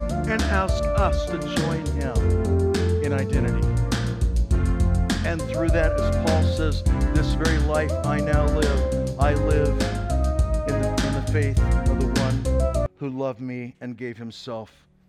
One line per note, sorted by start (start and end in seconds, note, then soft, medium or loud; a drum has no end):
0.00 0.45 F3 medium
0.00 0.45 A#3 medium
0.00 0.45 D4 medium
0.00 0.45 F4 medium
0.00 0.12 D5 loud
0.09 0.30 D2 loud
0.09 0.41 F5 loud
0.09 closed hi-hat medium
0.24 closed hi-hat soft
0.39 0.60 D2 loud
0.39 0.68 E5 loud
0.39 snare loud
0.39 closed hi-hat medium
0.54 closed hi-hat soft
0.69 0.89 D2 medium
0.69 1.58 D5 loud
0.69 kick medium
0.69 closed hi-hat medium
0.83 closed hi-hat soft
0.97 1.18 D2 loud
0.97 kick medium
0.97 closed hi-hat medium
1.13 closed hi-hat soft
1.27 1.48 D3 loud
1.27 1.74 F3 medium
1.27 1.74 A#3 medium
1.27 1.74 D4 medium
1.27 1.74 F4 medium
1.27 closed hi-hat medium
1.42 closed hi-hat medium
1.56 1.77 D2 loud
1.56 2.17 A#4 loud
1.56 snare loud
1.56 closed hi-hat medium
1.71 closed hi-hat soft
1.86 2.07 D2 loud
1.86 closed hi-hat medium
2.01 closed hi-hat medium
2.15 2.36 F2 loud
2.15 2.78 G3 medium
2.15 2.78 A3 medium
2.15 2.78 C4 medium
2.15 2.78 F4 medium
2.15 2.46 A4 loud
2.15 kick loud
2.15 closed hi-hat medium
2.30 closed hi-hat medium
2.45 2.66 F2 loud
2.45 2.76 G4 medium
2.45 closed hi-hat medium
2.59 closed hi-hat soft
2.74 2.95 F2 loud
2.74 3.35 A4 loud
2.74 snare loud
2.74 closed hi-hat medium
2.89 closed hi-hat soft
3.04 3.24 G2 medium
3.04 closed hi-hat medium
3.18 closed hi-hat soft
3.33 3.54 A#1 loud
3.33 3.57 F3 medium
3.33 3.57 A#3 medium
3.33 3.57 D4 medium
3.33 3.57 F4 medium
3.33 4.21 A#4 loud
3.33 kick medium
3.33 closed hi-hat medium
3.48 closed hi-hat soft
3.62 3.83 A#2 loud
3.62 4.09 F3 medium
3.62 4.09 A#3 medium
3.62 4.09 D4 medium
3.62 4.09 F4 medium
3.62 kick medium
3.62 closed hi-hat medium
3.77 closed hi-hat medium
3.92 4.12 A#1 loud
3.92 snare loud
3.92 closed hi-hat medium
4.07 closed hi-hat soft
4.21 4.42 A#1 medium
4.21 kick medium
4.21 closed hi-hat medium
4.36 closed hi-hat medium
4.51 4.71 F1 loud
4.51 5.13 F3 medium
4.51 5.13 A3 medium
4.51 5.13 C4 medium
4.51 5.13 F4 loud
4.51 kick loud
4.51 closed hi-hat medium
4.66 closed hi-hat medium
4.80 5.01 F1 loud
4.80 kick medium
4.80 closed hi-hat medium
4.95 closed hi-hat soft
5.10 5.30 F1 medium
5.10 snare loud
5.10 closed hi-hat medium
5.24 closed hi-hat soft
5.39 5.60 A1 medium
5.39 5.55 C5 medium
5.39 closed hi-hat medium
5.54 5.70 E5 loud
5.54 closed hi-hat soft
5.68 5.89 F1 loud
5.68 6.29 D5 loud
5.68 kick medium
5.68 closed hi-hat medium
5.84 closed hi-hat soft
5.98 6.19 F1 loud
5.98 6.45 F3 medium
5.98 6.44 A3 medium
5.98 6.45 C4 medium
5.98 6.44 F4 medium
5.98 closed hi-hat medium
6.13 closed hi-hat medium
6.27 6.48 F1 loud
6.27 6.71 C5 medium
6.27 snare loud
6.27 closed hi-hat medium
6.42 closed hi-hat soft
6.57 6.77 F1 medium
6.57 closed hi-hat medium
6.72 closed hi-hat medium
6.86 7.07 C2 loud
6.86 7.48 G3 medium
6.86 7.48 C4 medium
6.86 7.48 D4 medium
6.86 7.48 E4 loud
6.86 kick loud
6.86 closed hi-hat medium
7.01 closed hi-hat medium
7.15 7.36 C2 loud
7.15 kick medium
7.15 closed hi-hat medium
7.30 closed hi-hat soft
7.45 7.66 C2 loud
7.45 snare loud
7.45 closed hi-hat medium
7.60 closed hi-hat soft
7.74 7.95 E2 medium
7.74 7.91 C5 medium
7.74 closed hi-hat medium
7.89 8.03 E5 medium
7.89 closed hi-hat medium
8.04 8.24 C2 loud
8.04 8.58 D5 loud
8.04 closed hi-hat medium
8.19 closed hi-hat soft
8.33 8.54 C2 loud
8.33 8.80 G3 medium
8.33 8.80 C4 medium
8.33 8.80 D4 medium
8.33 8.80 E4 medium
8.33 kick loud
8.33 closed hi-hat medium
8.48 closed hi-hat medium
8.62 8.83 C2 loud
8.62 9.03 C5 medium
8.62 snare loud
8.62 closed hi-hat medium
8.77 closed hi-hat soft
8.92 9.13 C2 medium
8.92 closed hi-hat medium
9.07 closed hi-hat medium
9.21 9.42 G#1 loud
9.21 9.83 G#3 medium
9.21 9.84 C4 medium
9.21 9.84 D#4 medium
9.21 9.84 G#4 medium
9.21 9.82 C5 loud
9.21 kick loud
9.21 closed hi-hat medium
9.36 closed hi-hat soft
9.51 9.71 G#1 loud
9.51 kick medium
9.51 closed hi-hat medium
9.65 closed hi-hat soft
9.80 10.01 G#1 loud
9.80 10.11 F5 loud
9.80 snare loud
9.80 closed hi-hat medium
9.95 closed hi-hat soft
10.09 10.30 C2 medium
10.09 11.27 D#5 loud
10.09 closed hi-hat medium
10.24 closed hi-hat medium
10.39 10.59 G#1 loud
10.39 kick medium
10.39 closed hi-hat medium
10.54 closed hi-hat soft
10.68 10.89 G#1 loud
10.68 11.15 G#3 medium
10.68 11.15 C4 medium
10.68 11.15 D#4 medium
10.68 11.15 G#4 medium
10.68 closed hi-hat medium
10.83 closed hi-hat medium
10.98 11.19 G#1 loud
10.98 snare loud
10.98 closed hi-hat medium
11.13 closed hi-hat medium
11.27 11.48 G#1 loud
11.27 closed hi-hat medium
11.42 closed hi-hat medium
11.57 11.77 A#1 loud
11.57 12.19 A#3 medium
11.57 12.19 C4 medium
11.57 12.19 F4 medium
11.57 12.19 A#4 loud
11.57 kick loud
11.57 closed hi-hat medium
11.71 closed hi-hat medium
11.86 12.07 A#1 loud
11.86 kick medium
11.86 closed hi-hat medium
12.01 closed hi-hat soft
12.16 12.36 A#1 loud
12.16 snare loud
12.16 closed hi-hat medium
12.30 closed hi-hat medium
12.45 12.66 C2 medium
12.45 12.59 C5 medium
12.45 closed hi-hat medium
12.60 12.76 E5 loud
12.60 closed hi-hat medium
12.74 12.86 A#1 loud
12.74 12.86 D5 loud
12.74 closed hi-hat medium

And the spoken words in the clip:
and asked us to join him in identity. And through that, as Paul says, this very life I now live, I live in the, in the faith of the one who loved me and gave himself